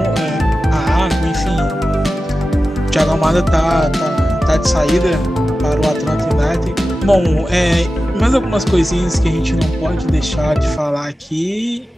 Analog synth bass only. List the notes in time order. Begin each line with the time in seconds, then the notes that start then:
Already playing: A1
0.40 A1
0.64 A1
0.87 A1
1.11 C2
1.34 G1
1.82 G1
2.29 G1
2.53 G1
2.76 G1
3.00 G1
3.24 G1
3.47 F1
3.71 F1
4.18 F1
4.42 F1
4.65 F1
4.89 A1
5.13 G1
5.36 A1
5.60 A1
6.07 A1
6.31 A1
6.54 A1
6.78 C2
7.02 G1
7.25 A1
7.49 A1
7.96 A1
8.20 A1
8.43 A1
8.67 C2
8.91 G1
9.14 A1
9.38 A1
9.85 A1
10.09 A1
10.32 A1
10.56 C2